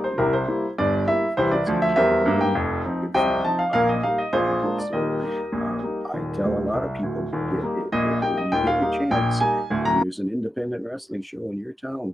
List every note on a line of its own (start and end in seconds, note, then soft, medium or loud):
0.04 0.19 C5 medium
0.18 0.44 C2 medium
0.18 0.43 C3 medium
0.18 0.33 E4 medium
0.18 0.33 G4 medium
0.18 0.33 A#4 medium
0.33 0.69 C5 medium
0.48 0.64 G3 soft
0.48 0.64 A#3 soft
0.48 0.65 E4 medium
0.78 1.03 G1 medium
0.78 1.03 G2 medium
0.78 1.02 D5 medium
1.07 1.24 G3 soft
1.07 1.24 A#3 soft
1.07 1.24 E4 medium
1.07 1.31 E5 medium
1.37 1.61 C2 medium
1.37 1.62 E3 medium
1.37 1.51 E4 medium
1.37 1.52 G4 medium
1.37 1.52 C5 medium
1.51 1.75 D5 medium
1.67 1.90 D2 medium
1.67 1.91 F3 medium
1.82 1.94 E5 medium
1.96 2.20 E2 medium
1.96 2.21 G3 medium
1.96 2.38 A#4 medium
1.96 2.38 C5 medium
1.96 2.38 E5 loud
2.26 2.49 G2 medium
2.26 2.50 A#3 medium
2.41 2.55 G5 medium
2.55 2.80 F1 medium
2.55 2.80 F2 medium
2.85 3.01 F3 medium
2.85 3.01 C4 medium
2.85 3.01 D#4 medium
3.14 3.39 C2 medium
3.14 3.39 C3 medium
3.14 3.42 C5 medium
3.14 3.42 D#5 medium
3.14 3.42 G5 loud
3.44 3.61 F3 soft
3.44 3.61 C4 soft
3.44 3.61 D#4 medium
3.44 3.59 A5 medium
3.59 3.72 F5 medium
3.73 3.99 A#1 medium
3.73 3.99 A#2 medium
3.73 3.88 A#4 medium
3.73 3.88 F5 loud
3.89 4.03 D#5 medium
4.03 4.20 G3 soft
4.03 4.20 A#3 soft
4.03 4.20 D#4 soft
4.03 4.18 F5 medium
4.18 4.33 D#5 medium
4.33 4.58 A#1 medium
4.33 4.58 A#2 medium
4.33 4.75 F4 medium
4.33 4.75 G#4 medium
4.33 4.75 C5 medium
4.63 4.79 G#3 soft
4.63 4.80 A#3 soft
4.63 4.80 D4 soft
4.78 4.93 D5 medium
4.93 5.18 D#1 medium
4.93 5.18 D#2 medium
4.93 6.69 G4 medium
4.93 6.69 A#4 medium
4.93 6.69 D#5 medium
5.23 5.39 G3 soft
5.23 5.40 A#3 soft
5.23 5.40 D#4 soft
5.52 5.78 A#1 medium
5.52 5.78 A#2 medium
5.83 6.00 G3 soft
5.83 6.00 A#3 soft
5.83 6.00 D#4 soft
6.13 6.39 D#1 medium
6.13 6.39 D#2 medium
6.44 6.66 D1 medium
6.44 6.66 D2 medium
6.73 6.96 C2 medium
7.03 7.25 D1 medium
7.03 7.26 D2 medium
7.33 7.58 D#1 medium
7.33 7.58 D#2 medium
7.63 7.79 G3 soft
7.63 7.79 A#3 soft
7.63 7.80 D#4 soft
7.92 8.18 A#1 medium
7.92 8.18 A#2 medium
7.92 8.16 D#5 medium
8.22 8.39 G3 soft
8.22 8.39 A#3 soft
8.22 8.39 D#4 medium
8.22 8.37 G5 medium
8.37 8.52 D#5 medium
8.52 8.77 D#1 medium
8.52 8.77 D#2 medium
8.52 8.67 G5 medium
8.67 9.09 F5 medium
8.82 8.98 G3 soft
8.82 8.98 A#3 soft
8.82 8.99 D#4 medium
9.11 9.36 A#1 medium
9.11 9.37 A#2 medium
9.11 9.39 G5 medium
9.40 9.57 G3 soft
9.40 9.57 A#3 medium
9.40 9.58 D#4 medium
9.40 9.76 G#5 loud
9.70 9.96 D1 medium
9.70 9.96 D2 medium
9.85 10.04 A#5 loud